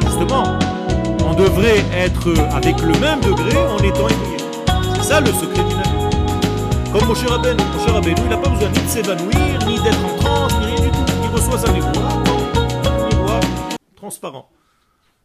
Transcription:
0.00 fingered electric bass B1, clean electric guitar B2 F#3 A3 D#4, synth keys A3 D#4 F#4, kalimba B4, kick, closed hi-hat
0.04 clean electric guitar G#4, synth keys A4
0.11 synth keys B4
0.29 clean electric guitar F#3 A3 D#4, closed hi-hat
0.33 clean electric guitar F#4
0.45 fingered electric bass F#1, kalimba C#5, closed hi-hat
0.61 snare, closed hi-hat
0.89 fingered electric bass B1, clean electric guitar E4, kalimba B4, kick, closed hi-hat
1.05 closed hi-hat
1.16 fingered electric bass F#1, clean electric guitar F#2 E3, synth keys F#3 C#4 E4, kalimba D#5, kick, closed hi-hat
1.20 clean electric guitar B3 C#4, synth keys B4
1.33 closed hi-hat
1.46 fingered electric bass F#1, kalimba E5, kick, closed hi-hat
1.62 kick, snare, closed hi-hat
1.77 fingered electric bass G#1, snare, closed hi-hat
1.93 closed hi-hat
2.06 fingered electric bass A#1, kick, closed hi-hat
2.21 closed hi-hat
2.34 fingered electric bass B1, clean electric guitar B2 D#3 A#3 C#4, ambient pad C#5 A#5 B5 D#6, kick, closed hi-hat, shaker
2.39 clean electric guitar F#4
2.50 closed hi-hat, shaker
2.63 fingered electric bass B1, clean electric guitar G#4, closed hi-hat, shaker
2.78 closed hi-hat, shaker
2.92 snare, closed hi-hat, shaker
3.07 closed hi-hat, shaker
3.22 fingered electric bass B2, clean electric guitar A#4, kick, closed hi-hat, shaker
3.31 clean electric guitar G#4
3.37 clean electric guitar A#4, closed hi-hat, shaker
3.50 clean electric guitar B2 D#3 A#3 C#4, kick, closed hi-hat, shaker
3.55 clean electric guitar C#5
3.67 shaker
3.78 fingered electric bass B1, kick, closed hi-hat
3.95 snare, closed hi-hat, shaker
4.09 snare, closed hi-hat, shaker
4.24 closed hi-hat, shaker
4.39 clean electric guitar D#3 A#3 C#4, closed hi-hat, shaker
4.53 closed hi-hat, shaker
4.67 fingered electric bass G#1, clean electric guitar G#2 F#3 B3 F#4, ambient pad B4 F#5 G#5, kick, closed hi-hat, shaker
4.72 clean electric guitar D#4
4.83 closed hi-hat, shaker
4.95 closed hi-hat, shaker
4.99 clean electric guitar G#4
5.10 fingered electric bass F#1, closed hi-hat, shaker
5.26 snare, closed hi-hat, shaker
5.39 closed hi-hat, shaker
5.55 fingered electric bass G#1, clean electric guitar G#4, closed hi-hat, shaker
5.70 closed hi-hat, shaker
5.84 fingered electric bass F#1, clean electric guitar G#2 F#3 B3 D#4, kick, closed hi-hat, shaker
6.00 shaker
6.12 fingered electric bass F#1, kick, closed hi-hat
6.28 snare, closed hi-hat, shaker
6.42 fingered electric bass G#1, snare, closed hi-hat, shaker
6.57 closed hi-hat, shaker
6.71 fingered electric bass B1, clean electric guitar F#3 B3 D#4, kick, closed hi-hat, shaker
6.86 closed hi-hat, shaker
7.00 fingered electric bass C#2, clean electric guitar C#3 F3 B3 B4, ambient pad C#5 F5 B5, kick, closed hi-hat, shaker
7.04 clean electric guitar D#4
7.16 closed hi-hat, shaker
7.28 fingered electric bass C#2, clean electric guitar A#4, closed hi-hat, shaker
7.44 closed hi-hat, shaker
7.59 clean electric guitar G#4, snare, closed hi-hat, shaker
7.73 closed hi-hat, shaker
7.88 fingered electric bass F2, clean electric guitar F4, kick, closed hi-hat, shaker
8.03 closed hi-hat, shaker
8.16 clean electric guitar C#3 F3 B3 D#4, kick, closed hi-hat, shaker
8.31 shaker
8.45 fingered electric bass F1, kick, closed hi-hat
8.60 snare, closed hi-hat, shaker
8.73 snare, closed hi-hat, shaker
8.89 closed hi-hat, shaker
9.03 clean electric guitar F3 B3 D#4, closed hi-hat, shaker
9.18 closed hi-hat, shaker
9.32 fingered electric bass F#1, clean electric guitar F#2 E3 A#3 F#4, ambient pad F#5 A#5 E6, kick, closed hi-hat, shaker
9.36 clean electric guitar C#4
9.48 shaker
9.61 closed hi-hat, shaker
9.67 clean electric guitar G#4
9.77 fingered electric bass E1, closed hi-hat, shaker
9.92 snare, closed hi-hat, shaker
10.08 shaker
10.20 fingered electric bass F#1, kick, closed hi-hat, shaker
10.26 clean electric guitar A#4
10.36 closed hi-hat, shaker
10.49 fingered electric bass E1, clean electric guitar F#2 E3 A#3 C#4, kick, closed hi-hat, shaker
10.63 closed hi-hat, shaker
10.77 fingered electric bass E1, kick, closed hi-hat, shaker
10.93 kick, snare, closed hi-hat, shaker
11.07 fingered electric bass F#1, snare, closed hi-hat, shaker
11.22 closed hi-hat, shaker
11.37 fingered electric bass A#1, clean electric guitar E3 A#3 C#4, kick, closed hi-hat, shaker
11.51 closed hi-hat, shaker
11.65 fingered electric bass B1, clean electric guitar B2 D#3 A#3 F#4, synth keys F#3 B3 C#4 D#4, ambient pad C#5 F#5 D#6, kick, closed hi-hat, shaker
11.69 clean electric guitar C#4, synth keys A#4
11.80 closed hi-hat, shaker
11.94 fingered electric bass B1, clean electric guitar G#4, closed hi-hat, shaker
12.10 closed hi-hat, shaker
12.25 clean electric guitar G#4, snare, closed hi-hat, shaker
12.39 closed hi-hat, shaker
12.54 fingered electric bass B2, clean electric guitar A#4, kick, closed hi-hat, shaker
12.69 closed hi-hat, shaker
12.82 clean electric guitar B2 D#3 A#3 C#4 C#5, kick, closed hi-hat, shaker
12.98 shaker
13.11 fingered electric bass B1, kick, closed hi-hat
13.27 snare, closed hi-hat, shaker
13.42 snare, closed hi-hat, shaker
13.57 closed hi-hat, shaker
13.69 clean electric guitar D#3 A#3 C#4, closed hi-hat, shaker

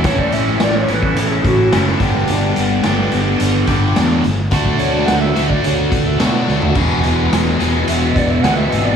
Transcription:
0.04 fingered electric bass A1, overdriven electric guitar A2 E3 A3 C#4 E4, woodwind section C#5, kick, closed hi-hat
0.19 woodwind section D5, kick
0.32 fingered electric bass A1, woodwind section E5, closed hi-hat
0.47 snare
0.60 fingered electric bass A1, woodwind section D5, snare, closed hi-hat
0.75 woodwind section C#5
0.88 fingered electric bass A1, overdriven electric guitar A2 E3 A3 C#4 E4, woodwind section B4, closed hi-hat
1.03 kick
1.16 fingered electric bass A1, woodwind section A4, closed hi-hat
1.32 woodwind section G#4
1.44 fingered electric bass A1, woodwind section F#4, kick, closed hi-hat
1.72 fingered electric bass F#1, overdriven electric guitar A2 E3 A3 C#4 E4, woodwind section E4, snare, closed hi-hat
1.88 woodwind section D4
2.00 fingered electric bass G1, overdriven electric guitar G2 D3 G3 B3 D4 G4, kick, snare, closed hi-hat
2.15 snare
2.27 fingered electric bass G1, closed hi-hat
2.56 fingered electric bass G1, closed hi-hat
2.83 fingered electric bass G1, overdriven electric guitar G2 D3 G3 B3 D4 G4, snare, closed hi-hat
3.11 fingered electric bass G1, closed hi-hat
3.40 fingered electric bass G1, closed hi-hat
3.67 fingered electric bass G1, overdriven electric guitar G2 D3 G3 B3 D4 G4, kick, closed hi-hat
3.96 fingered electric bass E2, snare, closed hi-hat
4.24 fingered electric bass G1, snare, closed hi-hat
4.51 fingered electric bass D2, overdriven electric guitar D3 A3 D4 F#4, woodwind section D5, kick, closed hi-hat
4.66 kick
4.78 fingered electric bass D2, woodwind section C#5, closed hi-hat
4.92 woodwind section D5, snare
5.05 fingered electric bass D2, woodwind section F#5, snare, closed hi-hat
5.20 woodwind section E5
5.36 fingered electric bass D2, overdriven electric guitar D3 A3 D4 F#4, snare, closed hi-hat
5.48 woodwind section D5, kick
5.63 fingered electric bass D2, woodwind section C#5, closed hi-hat
5.90 fingered electric bass D2, woodwind section D5, kick, closed hi-hat
6.05 woodwind section E5
6.19 fingered electric bass B2, overdriven electric guitar D3 A3 D4 F#4, snare, closed hi-hat
6.48 fingered electric bass D2, snare
6.62 floor tom
6.75 fingered electric bass E1, overdriven electric guitar E2 B2 E3 G#3 B3 G#4, kick, crash
7.03 fingered electric bass E1, closed hi-hat
7.33 fingered electric bass E1, snare, closed hi-hat
7.46 snare
7.59 fingered electric bass E1, overdriven electric guitar E2 B2 E3 G#3 B3 G#4, closed hi-hat
7.88 fingered electric bass E1, woodwind section E5, closed hi-hat
8.16 fingered electric bass E1, woodwind section D5, kick, closed hi-hat
8.29 woodwind section E5
8.42 fingered electric bass D2, overdriven electric guitar E2 B2 E3 G#3 B3 G#4, woodwind section F#5, snare, closed hi-hat
8.56 woodwind section E5
8.72 fingered electric bass G#1, closed hi-hat
8.84 woodwind section D5

